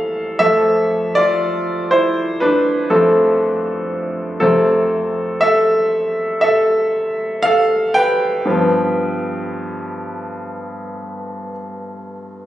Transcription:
Already playing: A4 E5 F5
0.39 F2 F3 A3 A4 E5
1.15 F4 D5
1.91 E4 C5
2.40 D4 B4
2.90 F2 F3 A3 C4 A4
4.40 F2 C3 A3 C4 A4
5.41 A4 E5
6.41 A4 E5
7.43 A4 F5
7.94 B4 G5
8.45 G2 F3 B3

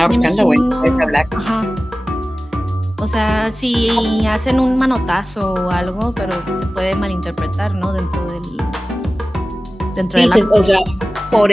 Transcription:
0.10 G1 G3 B3 E4 F#4 B5, kick, shaker
0.26 shaker
0.41 shaker
0.56 E1 D6, closed hi-hat, cabasa, shaker
0.71 E6, cross-stick, shaker
0.86 E1 G3 B3 E4 F#4, kick, shaker
1.01 high woodblock, shaker
1.16 kick, closed hi-hat, cabasa, shaker
1.32 G1 G3 B3 E4 F#4, cross-stick, shaker
1.47 E6, clap, high woodblock, shaker
1.62 G3 B3 E4 F#4, shaker
1.77 B1, kick, closed hi-hat, cabasa, shaker
1.92 cross-stick, high woodblock, shaker
2.07 D2 A3 D4 E4 F#4 D6, kick, shaker
2.22 shaker
2.38 closed hi-hat, cabasa, shaker
2.53 F#2 A3 D4 E4 F#4 D6, kick, shaker
2.68 shaker
2.83 shaker
2.98 D2 C6, closed hi-hat, cabasa, shaker
3.13 C6, cross-stick, shaker
3.28 G1 A3 B3 D4 G4, kick, shaker
3.44 high woodblock, shaker
3.59 closed hi-hat, cabasa, shaker
3.74 B1 A3 B3 D4 G4, kick, cross-stick, shaker
3.89 clap, high woodblock, shaker
4.04 A3 B3 D4 G4, shaker
4.19 D2, kick, closed hi-hat, cabasa, shaker
4.35 cross-stick, high woodblock, shaker
4.50 E1 G3 B3 E4 F#4 B5, kick, shaker
4.65 shaker
4.80 closed hi-hat, cabasa, shaker
4.95 G1 G3 B3 E4 F#4 B5, kick, shaker
5.10 shaker
5.26 shaker
5.41 E1 D6, closed hi-hat, cabasa, shaker
5.56 E6, cross-stick, shaker
5.71 E1 G3 B3 E4 F#4, kick, shaker
5.86 high woodblock, shaker
6.01 kick, closed hi-hat, cabasa, shaker
6.16 G1 G3 B3 E4 F#4, cross-stick, shaker
6.31 E6, clap, high woodblock, shaker
6.47 G3 B3 E4 F#4, shaker
6.62 B1, kick, closed hi-hat, cabasa, shaker
6.77 cross-stick, high woodblock, shaker
6.92 D2 A3 D4 E4 F#4 D6, kick, shaker
7.07 shaker
7.23 closed hi-hat, cabasa, high woodblock, shaker
7.38 F#2 A3 D4 E4 F#4 D6, kick, shaker
7.53 shaker
7.68 shaker
7.83 D2 C6, closed hi-hat, cabasa, shaker
7.98 C6, cross-stick, high woodblock, shaker
8.13 G1 A3 B3 D4 G4 B5, kick, shaker
8.28 high woodblock, shaker
8.43 closed hi-hat, cabasa, shaker
8.59 B1 A3 B3 D4 G4 A5, kick, cross-stick, shaker
8.74 cross-stick, clap, high woodblock, shaker
8.89 A3 B3 D4 G4, shaker
9.04 D2, kick, closed hi-hat, cabasa, shaker
9.19 cross-stick, high woodblock, shaker
9.34 E1 G3 B3 E4 F#4 B5, kick, shaker
9.50 shaker
9.65 closed hi-hat, cabasa, shaker
9.80 G1 G3 B3 E4 F#4 B5, kick, shaker
9.95 shaker
10.11 shaker
10.26 E1 D6, closed hi-hat, cabasa, shaker
10.41 E6, cross-stick, shaker
10.56 E1 G3 B3 E4 F#4, kick, shaker
10.71 high woodblock, shaker
10.86 kick, closed hi-hat, cabasa, shaker
11.01 G1 G3 B3 E4 F#4, cross-stick, shaker
11.16 E6, clap, high woodblock, shaker
11.31 G3 B3 E4 F#4, shaker

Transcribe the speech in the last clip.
ahorcando, güey, puedes hablar. Ajá. O sea, si hacen un manotazo o algo, pero se puede malinterpretar, ¿no? Dentro del, dentro Sí, de la... se- o sea, por